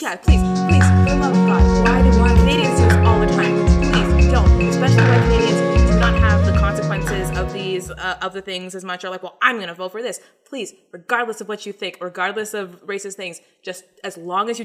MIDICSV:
0, 0, Header, 1, 7, 480
1, 0, Start_track
1, 0, Key_signature, 6, "major"
1, 0, Tempo, 521739
1, 262, Time_signature, 4, 2, 24, 8
1, 11257, End_track
2, 0, Start_track
2, 0, Title_t, "Synth texture"
2, 0, Program_c, 0, 99
2, 274, Note_on_c, 0, 85, 83
2, 275, Note_on_c, 0, 73, 80
2, 7959, Note_off_c, 0, 85, 0
2, 7960, Note_off_c, 0, 73, 0
2, 11257, End_track
3, 0, Start_track
3, 0, Title_t, "Flugelhorn"
3, 0, Program_c, 1, 56
3, 258, Note_on_c, 1, 66, 92
3, 1220, Note_on_c, 1, 70, 104
3, 1233, Note_off_c, 1, 66, 0
3, 2173, Note_off_c, 1, 70, 0
3, 2178, Note_on_c, 1, 70, 103
3, 2411, Note_on_c, 1, 68, 92
3, 2425, Note_off_c, 1, 70, 0
3, 3377, Note_off_c, 1, 68, 0
3, 4575, Note_on_c, 1, 70, 100
3, 5060, Note_on_c, 1, 73, 96
3, 5074, Note_off_c, 1, 70, 0
3, 5425, Note_on_c, 1, 75, 104
3, 5439, Note_off_c, 1, 73, 0
3, 5535, Note_on_c, 1, 73, 109
3, 5549, Note_off_c, 1, 75, 0
3, 5905, Note_on_c, 1, 75, 98
3, 5919, Note_off_c, 1, 73, 0
3, 6386, Note_on_c, 1, 71, 93
3, 6399, Note_off_c, 1, 75, 0
3, 6502, Note_on_c, 1, 66, 81
3, 6516, Note_off_c, 1, 71, 0
3, 7702, Note_off_c, 1, 66, 0
3, 11257, End_track
4, 0, Start_track
4, 0, Title_t, "String quartet"
4, 0, Program_c, 2, 48
4, 250, Note_on_c, 2, 49, 69
4, 252, Note_on_c, 2, 66, 81
4, 253, Note_on_c, 2, 58, 60
4, 2158, Note_off_c, 2, 58, 0
4, 2158, Note_off_c, 2, 66, 0
4, 2174, Note_on_c, 2, 65, 76
4, 2177, Note_on_c, 2, 56, 67
4, 4079, Note_off_c, 2, 65, 0
4, 4080, Note_off_c, 2, 56, 0
4, 4106, Note_on_c, 2, 58, 67
4, 4106, Note_on_c, 2, 68, 84
4, 6005, Note_off_c, 2, 58, 0
4, 6005, Note_off_c, 2, 68, 0
4, 6016, Note_on_c, 2, 63, 86
4, 6019, Note_on_c, 2, 59, 72
4, 7899, Note_off_c, 2, 49, 0
4, 7920, Note_off_c, 2, 63, 0
4, 7922, Note_off_c, 2, 59, 0
4, 11257, End_track
5, 0, Start_track
5, 0, Title_t, "Harp"
5, 0, Program_c, 3, 46
5, 263, Note_on_c, 3, 54, 73
5, 505, Note_on_c, 3, 61, 63
5, 626, Note_off_c, 3, 54, 0
5, 637, Note_on_c, 3, 54, 72
5, 745, Note_on_c, 3, 66, 73
5, 974, Note_off_c, 3, 54, 0
5, 985, Note_on_c, 3, 54, 88
5, 1114, Note_off_c, 3, 61, 0
5, 1117, Note_on_c, 3, 61, 63
5, 1215, Note_off_c, 3, 54, 0
5, 1226, Note_on_c, 3, 54, 73
5, 1356, Note_off_c, 3, 66, 0
5, 1360, Note_on_c, 3, 66, 61
5, 1453, Note_off_c, 3, 54, 0
5, 1464, Note_on_c, 3, 54, 74
5, 1700, Note_off_c, 3, 61, 0
5, 1704, Note_on_c, 3, 61, 74
5, 1829, Note_off_c, 3, 54, 0
5, 1840, Note_on_c, 3, 54, 74
5, 1939, Note_off_c, 3, 66, 0
5, 1943, Note_on_c, 3, 66, 73
5, 2180, Note_on_c, 3, 53, 91
5, 2228, Note_off_c, 3, 54, 0
5, 2235, Note_off_c, 3, 66, 0
5, 2313, Note_off_c, 3, 61, 0
5, 2316, Note_on_c, 3, 61, 68
5, 2411, Note_off_c, 3, 53, 0
5, 2422, Note_on_c, 3, 53, 68
5, 2559, Note_on_c, 3, 65, 70
5, 2656, Note_off_c, 3, 53, 0
5, 2667, Note_on_c, 3, 53, 78
5, 2900, Note_off_c, 3, 61, 0
5, 2904, Note_on_c, 3, 61, 67
5, 3022, Note_off_c, 3, 53, 0
5, 3033, Note_on_c, 3, 53, 69
5, 3135, Note_off_c, 3, 65, 0
5, 3138, Note_on_c, 3, 65, 69
5, 3362, Note_off_c, 3, 53, 0
5, 3373, Note_on_c, 3, 53, 99
5, 3510, Note_off_c, 3, 61, 0
5, 3513, Note_on_c, 3, 61, 69
5, 3608, Note_off_c, 3, 53, 0
5, 3619, Note_on_c, 3, 53, 79
5, 3748, Note_off_c, 3, 65, 0
5, 3752, Note_on_c, 3, 65, 69
5, 3846, Note_off_c, 3, 53, 0
5, 3857, Note_on_c, 3, 53, 72
5, 4099, Note_on_c, 3, 58, 79
5, 4148, Note_off_c, 3, 53, 0
5, 4233, Note_on_c, 3, 53, 76
5, 4339, Note_off_c, 3, 61, 0
5, 4343, Note_on_c, 3, 61, 66
5, 4570, Note_off_c, 3, 53, 0
5, 4581, Note_on_c, 3, 53, 99
5, 4711, Note_off_c, 3, 58, 0
5, 4715, Note_on_c, 3, 58, 70
5, 4807, Note_off_c, 3, 53, 0
5, 4818, Note_on_c, 3, 53, 71
5, 4948, Note_off_c, 3, 61, 0
5, 4952, Note_on_c, 3, 61, 77
5, 5049, Note_off_c, 3, 53, 0
5, 5060, Note_on_c, 3, 53, 73
5, 5295, Note_off_c, 3, 58, 0
5, 5299, Note_on_c, 3, 58, 78
5, 5426, Note_off_c, 3, 53, 0
5, 5437, Note_on_c, 3, 53, 73
5, 5542, Note_off_c, 3, 61, 0
5, 5546, Note_on_c, 3, 61, 73
5, 5775, Note_off_c, 3, 53, 0
5, 5786, Note_on_c, 3, 53, 92
5, 5917, Note_off_c, 3, 58, 0
5, 5920, Note_on_c, 3, 58, 73
5, 6029, Note_on_c, 3, 51, 74
5, 6068, Note_off_c, 3, 53, 0
5, 6073, Note_off_c, 3, 65, 0
5, 6163, Note_off_c, 3, 61, 0
5, 6167, Note_on_c, 3, 61, 78
5, 6257, Note_off_c, 3, 51, 0
5, 6268, Note_on_c, 3, 51, 68
5, 6507, Note_on_c, 3, 59, 82
5, 6562, Note_off_c, 3, 58, 0
5, 6634, Note_off_c, 3, 51, 0
5, 6645, Note_on_c, 3, 51, 67
5, 6748, Note_off_c, 3, 61, 0
5, 6752, Note_on_c, 3, 61, 75
5, 6972, Note_off_c, 3, 51, 0
5, 6983, Note_on_c, 3, 51, 95
5, 7117, Note_off_c, 3, 59, 0
5, 7121, Note_on_c, 3, 59, 69
5, 7218, Note_off_c, 3, 51, 0
5, 7229, Note_on_c, 3, 51, 78
5, 7362, Note_off_c, 3, 61, 0
5, 7365, Note_on_c, 3, 61, 79
5, 7456, Note_off_c, 3, 51, 0
5, 7467, Note_on_c, 3, 51, 81
5, 7697, Note_off_c, 3, 59, 0
5, 7701, Note_on_c, 3, 59, 73
5, 7821, Note_off_c, 3, 51, 0
5, 7832, Note_on_c, 3, 51, 80
5, 7988, Note_off_c, 3, 51, 0
5, 10031, Note_off_c, 3, 61, 0
5, 10558, Note_off_c, 3, 59, 0
5, 11257, End_track
6, 0, Start_track
6, 0, Title_t, "Sub bass"
6, 0, Program_c, 4, 38
6, 261, Note_on_c, 4, 30, 90
6, 370, Note_off_c, 4, 30, 0
6, 643, Note_on_c, 4, 42, 88
6, 953, Note_off_c, 4, 42, 0
6, 982, Note_on_c, 4, 30, 92
6, 1091, Note_off_c, 4, 30, 0
6, 1466, Note_on_c, 4, 30, 80
6, 1797, Note_off_c, 4, 30, 0
6, 1838, Note_on_c, 4, 37, 73
6, 2150, Note_off_c, 4, 37, 0
6, 2176, Note_on_c, 4, 29, 88
6, 2288, Note_off_c, 4, 29, 0
6, 2552, Note_on_c, 4, 41, 85
6, 2867, Note_off_c, 4, 41, 0
6, 2899, Note_on_c, 4, 29, 96
6, 3009, Note_off_c, 4, 29, 0
6, 3378, Note_on_c, 4, 29, 88
6, 3713, Note_off_c, 4, 29, 0
6, 3766, Note_on_c, 4, 37, 78
6, 4074, Note_off_c, 4, 37, 0
6, 4112, Note_on_c, 4, 34, 90
6, 4215, Note_off_c, 4, 34, 0
6, 4480, Note_on_c, 4, 46, 89
6, 4791, Note_off_c, 4, 46, 0
6, 4827, Note_on_c, 4, 34, 94
6, 4933, Note_off_c, 4, 34, 0
6, 5299, Note_on_c, 4, 34, 86
6, 5633, Note_off_c, 4, 34, 0
6, 5683, Note_on_c, 4, 41, 78
6, 5993, Note_off_c, 4, 41, 0
6, 6024, Note_on_c, 4, 35, 91
6, 6132, Note_off_c, 4, 35, 0
6, 6406, Note_on_c, 4, 30, 86
6, 6714, Note_off_c, 4, 30, 0
6, 6751, Note_on_c, 4, 35, 91
6, 6855, Note_off_c, 4, 35, 0
6, 7228, Note_on_c, 4, 35, 89
6, 7558, Note_off_c, 4, 35, 0
6, 7605, Note_on_c, 4, 30, 82
6, 7914, Note_off_c, 4, 30, 0
6, 11257, End_track
7, 0, Start_track
7, 0, Title_t, "Drums"
7, 256, Note_on_c, 9, 36, 116
7, 256, Note_on_c, 9, 46, 69
7, 266, Note_on_c, 9, 75, 61
7, 274, Note_on_c, 9, 82, 48
7, 348, Note_off_c, 9, 36, 0
7, 348, Note_off_c, 9, 46, 0
7, 358, Note_off_c, 9, 75, 0
7, 366, Note_off_c, 9, 82, 0
7, 399, Note_on_c, 9, 46, 58
7, 491, Note_off_c, 9, 46, 0
7, 510, Note_on_c, 9, 82, 71
7, 602, Note_off_c, 9, 82, 0
7, 637, Note_on_c, 9, 75, 72
7, 655, Note_on_c, 9, 82, 54
7, 729, Note_off_c, 9, 75, 0
7, 746, Note_on_c, 9, 26, 92
7, 747, Note_off_c, 9, 82, 0
7, 748, Note_on_c, 9, 46, 65
7, 757, Note_on_c, 9, 82, 45
7, 838, Note_off_c, 9, 26, 0
7, 840, Note_off_c, 9, 46, 0
7, 849, Note_off_c, 9, 82, 0
7, 881, Note_on_c, 9, 46, 52
7, 973, Note_off_c, 9, 46, 0
7, 985, Note_on_c, 9, 75, 69
7, 996, Note_on_c, 9, 82, 80
7, 1077, Note_off_c, 9, 75, 0
7, 1088, Note_off_c, 9, 82, 0
7, 1126, Note_on_c, 9, 82, 50
7, 1218, Note_off_c, 9, 82, 0
7, 1227, Note_on_c, 9, 46, 71
7, 1233, Note_on_c, 9, 82, 46
7, 1319, Note_off_c, 9, 46, 0
7, 1325, Note_off_c, 9, 82, 0
7, 1360, Note_on_c, 9, 75, 61
7, 1409, Note_on_c, 9, 46, 53
7, 1452, Note_off_c, 9, 75, 0
7, 1463, Note_on_c, 9, 36, 97
7, 1466, Note_on_c, 9, 82, 71
7, 1501, Note_off_c, 9, 46, 0
7, 1509, Note_off_c, 9, 82, 0
7, 1509, Note_on_c, 9, 82, 61
7, 1544, Note_off_c, 9, 82, 0
7, 1544, Note_on_c, 9, 82, 47
7, 1555, Note_off_c, 9, 36, 0
7, 1604, Note_off_c, 9, 82, 0
7, 1604, Note_on_c, 9, 82, 55
7, 1696, Note_off_c, 9, 82, 0
7, 1703, Note_on_c, 9, 75, 73
7, 1704, Note_on_c, 9, 46, 60
7, 1711, Note_on_c, 9, 26, 94
7, 1713, Note_on_c, 9, 82, 42
7, 1795, Note_off_c, 9, 75, 0
7, 1796, Note_off_c, 9, 46, 0
7, 1803, Note_off_c, 9, 26, 0
7, 1805, Note_off_c, 9, 82, 0
7, 1835, Note_on_c, 9, 46, 49
7, 1836, Note_on_c, 9, 36, 56
7, 1927, Note_off_c, 9, 46, 0
7, 1928, Note_off_c, 9, 36, 0
7, 1951, Note_on_c, 9, 82, 79
7, 2043, Note_off_c, 9, 82, 0
7, 2077, Note_on_c, 9, 75, 63
7, 2096, Note_on_c, 9, 82, 60
7, 2169, Note_off_c, 9, 75, 0
7, 2171, Note_on_c, 9, 36, 105
7, 2183, Note_on_c, 9, 46, 67
7, 2188, Note_off_c, 9, 82, 0
7, 2193, Note_on_c, 9, 82, 53
7, 2263, Note_off_c, 9, 36, 0
7, 2275, Note_off_c, 9, 46, 0
7, 2285, Note_off_c, 9, 82, 0
7, 2324, Note_on_c, 9, 46, 49
7, 2416, Note_off_c, 9, 46, 0
7, 2429, Note_on_c, 9, 82, 72
7, 2431, Note_on_c, 9, 75, 72
7, 2521, Note_off_c, 9, 82, 0
7, 2523, Note_off_c, 9, 75, 0
7, 2574, Note_on_c, 9, 82, 61
7, 2661, Note_on_c, 9, 46, 69
7, 2666, Note_off_c, 9, 82, 0
7, 2669, Note_on_c, 9, 26, 107
7, 2678, Note_on_c, 9, 82, 50
7, 2753, Note_off_c, 9, 46, 0
7, 2761, Note_off_c, 9, 26, 0
7, 2770, Note_off_c, 9, 82, 0
7, 2791, Note_on_c, 9, 75, 66
7, 2804, Note_on_c, 9, 46, 52
7, 2883, Note_off_c, 9, 75, 0
7, 2896, Note_off_c, 9, 46, 0
7, 3045, Note_on_c, 9, 46, 45
7, 3051, Note_on_c, 9, 82, 52
7, 3137, Note_off_c, 9, 46, 0
7, 3143, Note_off_c, 9, 82, 0
7, 3150, Note_on_c, 9, 46, 67
7, 3154, Note_on_c, 9, 75, 72
7, 3158, Note_on_c, 9, 82, 45
7, 3242, Note_off_c, 9, 46, 0
7, 3246, Note_off_c, 9, 75, 0
7, 3250, Note_off_c, 9, 82, 0
7, 3277, Note_on_c, 9, 46, 48
7, 3369, Note_off_c, 9, 46, 0
7, 3378, Note_on_c, 9, 36, 97
7, 3400, Note_on_c, 9, 82, 87
7, 3470, Note_off_c, 9, 36, 0
7, 3492, Note_off_c, 9, 82, 0
7, 3519, Note_on_c, 9, 75, 60
7, 3530, Note_on_c, 9, 82, 56
7, 3611, Note_off_c, 9, 75, 0
7, 3620, Note_on_c, 9, 26, 94
7, 3622, Note_off_c, 9, 82, 0
7, 3635, Note_on_c, 9, 82, 49
7, 3712, Note_off_c, 9, 26, 0
7, 3727, Note_off_c, 9, 82, 0
7, 3766, Note_on_c, 9, 46, 56
7, 3856, Note_on_c, 9, 75, 70
7, 3858, Note_off_c, 9, 46, 0
7, 3861, Note_on_c, 9, 36, 55
7, 3875, Note_on_c, 9, 82, 74
7, 3948, Note_off_c, 9, 75, 0
7, 3953, Note_off_c, 9, 36, 0
7, 3967, Note_off_c, 9, 82, 0
7, 3997, Note_on_c, 9, 46, 42
7, 4003, Note_on_c, 9, 82, 52
7, 4089, Note_off_c, 9, 46, 0
7, 4095, Note_off_c, 9, 82, 0
7, 4098, Note_on_c, 9, 46, 66
7, 4107, Note_on_c, 9, 36, 120
7, 4111, Note_on_c, 9, 82, 46
7, 4190, Note_off_c, 9, 46, 0
7, 4199, Note_off_c, 9, 36, 0
7, 4203, Note_off_c, 9, 82, 0
7, 4235, Note_on_c, 9, 46, 54
7, 4238, Note_on_c, 9, 75, 75
7, 4327, Note_off_c, 9, 46, 0
7, 4330, Note_off_c, 9, 75, 0
7, 4344, Note_on_c, 9, 82, 80
7, 4436, Note_off_c, 9, 82, 0
7, 4485, Note_on_c, 9, 82, 58
7, 4577, Note_off_c, 9, 82, 0
7, 4582, Note_on_c, 9, 75, 67
7, 4585, Note_on_c, 9, 46, 73
7, 4586, Note_on_c, 9, 26, 94
7, 4619, Note_off_c, 9, 26, 0
7, 4619, Note_on_c, 9, 26, 77
7, 4653, Note_off_c, 9, 26, 0
7, 4653, Note_on_c, 9, 26, 62
7, 4674, Note_off_c, 9, 75, 0
7, 4677, Note_off_c, 9, 46, 0
7, 4683, Note_off_c, 9, 26, 0
7, 4683, Note_on_c, 9, 26, 49
7, 4717, Note_off_c, 9, 26, 0
7, 4717, Note_on_c, 9, 26, 38
7, 4718, Note_on_c, 9, 46, 48
7, 4743, Note_off_c, 9, 26, 0
7, 4743, Note_on_c, 9, 26, 33
7, 4769, Note_off_c, 9, 26, 0
7, 4769, Note_on_c, 9, 26, 28
7, 4797, Note_off_c, 9, 26, 0
7, 4797, Note_on_c, 9, 26, 20
7, 4810, Note_off_c, 9, 46, 0
7, 4827, Note_on_c, 9, 82, 38
7, 4873, Note_off_c, 9, 82, 0
7, 4873, Note_on_c, 9, 82, 44
7, 4889, Note_off_c, 9, 26, 0
7, 4908, Note_off_c, 9, 82, 0
7, 4908, Note_on_c, 9, 82, 47
7, 4958, Note_on_c, 9, 75, 66
7, 4962, Note_off_c, 9, 82, 0
7, 4962, Note_on_c, 9, 82, 62
7, 4989, Note_off_c, 9, 82, 0
7, 4989, Note_on_c, 9, 82, 67
7, 5032, Note_off_c, 9, 82, 0
7, 5032, Note_on_c, 9, 82, 72
7, 5050, Note_off_c, 9, 75, 0
7, 5065, Note_on_c, 9, 46, 68
7, 5066, Note_off_c, 9, 82, 0
7, 5066, Note_on_c, 9, 82, 50
7, 5157, Note_off_c, 9, 46, 0
7, 5158, Note_off_c, 9, 82, 0
7, 5249, Note_on_c, 9, 46, 52
7, 5296, Note_on_c, 9, 36, 101
7, 5296, Note_on_c, 9, 75, 65
7, 5308, Note_on_c, 9, 82, 78
7, 5341, Note_off_c, 9, 46, 0
7, 5388, Note_off_c, 9, 36, 0
7, 5388, Note_off_c, 9, 75, 0
7, 5400, Note_off_c, 9, 82, 0
7, 5438, Note_on_c, 9, 82, 60
7, 5491, Note_on_c, 9, 46, 65
7, 5530, Note_off_c, 9, 82, 0
7, 5544, Note_on_c, 9, 26, 88
7, 5552, Note_on_c, 9, 82, 49
7, 5583, Note_off_c, 9, 46, 0
7, 5636, Note_off_c, 9, 26, 0
7, 5644, Note_off_c, 9, 82, 0
7, 5670, Note_on_c, 9, 75, 69
7, 5680, Note_on_c, 9, 36, 61
7, 5681, Note_on_c, 9, 46, 26
7, 5709, Note_off_c, 9, 46, 0
7, 5709, Note_on_c, 9, 46, 32
7, 5737, Note_off_c, 9, 46, 0
7, 5737, Note_on_c, 9, 46, 36
7, 5762, Note_off_c, 9, 75, 0
7, 5766, Note_off_c, 9, 46, 0
7, 5766, Note_on_c, 9, 46, 39
7, 5772, Note_off_c, 9, 36, 0
7, 5790, Note_off_c, 9, 46, 0
7, 5790, Note_on_c, 9, 46, 42
7, 5790, Note_on_c, 9, 82, 84
7, 5825, Note_off_c, 9, 46, 0
7, 5825, Note_on_c, 9, 46, 45
7, 5861, Note_off_c, 9, 46, 0
7, 5861, Note_on_c, 9, 46, 51
7, 5882, Note_off_c, 9, 82, 0
7, 5896, Note_off_c, 9, 46, 0
7, 5896, Note_on_c, 9, 46, 50
7, 5914, Note_off_c, 9, 46, 0
7, 5914, Note_on_c, 9, 46, 47
7, 5926, Note_on_c, 9, 82, 57
7, 6006, Note_off_c, 9, 46, 0
7, 6018, Note_off_c, 9, 82, 0
7, 6021, Note_on_c, 9, 36, 127
7, 6027, Note_on_c, 9, 75, 77
7, 6035, Note_on_c, 9, 46, 70
7, 6041, Note_on_c, 9, 82, 47
7, 6113, Note_off_c, 9, 36, 0
7, 6119, Note_off_c, 9, 75, 0
7, 6127, Note_off_c, 9, 46, 0
7, 6133, Note_off_c, 9, 82, 0
7, 6156, Note_on_c, 9, 46, 56
7, 6248, Note_off_c, 9, 46, 0
7, 6277, Note_on_c, 9, 82, 83
7, 6369, Note_off_c, 9, 82, 0
7, 6400, Note_on_c, 9, 75, 74
7, 6448, Note_on_c, 9, 46, 78
7, 6492, Note_off_c, 9, 75, 0
7, 6507, Note_on_c, 9, 26, 86
7, 6516, Note_on_c, 9, 82, 46
7, 6540, Note_off_c, 9, 46, 0
7, 6599, Note_off_c, 9, 26, 0
7, 6608, Note_off_c, 9, 82, 0
7, 6635, Note_on_c, 9, 46, 48
7, 6727, Note_off_c, 9, 46, 0
7, 6741, Note_on_c, 9, 75, 66
7, 6756, Note_on_c, 9, 82, 91
7, 6833, Note_off_c, 9, 75, 0
7, 6848, Note_off_c, 9, 82, 0
7, 6877, Note_on_c, 9, 46, 43
7, 6891, Note_on_c, 9, 82, 60
7, 6969, Note_off_c, 9, 46, 0
7, 6982, Note_on_c, 9, 46, 67
7, 6983, Note_off_c, 9, 82, 0
7, 6986, Note_on_c, 9, 82, 47
7, 7074, Note_off_c, 9, 46, 0
7, 7078, Note_off_c, 9, 82, 0
7, 7114, Note_on_c, 9, 75, 60
7, 7118, Note_on_c, 9, 46, 47
7, 7206, Note_off_c, 9, 75, 0
7, 7210, Note_off_c, 9, 46, 0
7, 7226, Note_on_c, 9, 36, 98
7, 7227, Note_on_c, 9, 82, 86
7, 7318, Note_off_c, 9, 36, 0
7, 7319, Note_off_c, 9, 82, 0
7, 7365, Note_on_c, 9, 82, 56
7, 7456, Note_on_c, 9, 75, 72
7, 7457, Note_off_c, 9, 82, 0
7, 7461, Note_on_c, 9, 46, 74
7, 7462, Note_on_c, 9, 26, 93
7, 7469, Note_on_c, 9, 82, 55
7, 7548, Note_off_c, 9, 75, 0
7, 7553, Note_off_c, 9, 46, 0
7, 7554, Note_off_c, 9, 26, 0
7, 7561, Note_off_c, 9, 82, 0
7, 7593, Note_on_c, 9, 46, 55
7, 7685, Note_off_c, 9, 46, 0
7, 7710, Note_on_c, 9, 36, 60
7, 7711, Note_on_c, 9, 82, 88
7, 7802, Note_off_c, 9, 36, 0
7, 7803, Note_off_c, 9, 82, 0
7, 7831, Note_on_c, 9, 75, 67
7, 7835, Note_on_c, 9, 46, 49
7, 7841, Note_on_c, 9, 82, 62
7, 7923, Note_off_c, 9, 75, 0
7, 7927, Note_off_c, 9, 46, 0
7, 7933, Note_off_c, 9, 82, 0
7, 11257, End_track
0, 0, End_of_file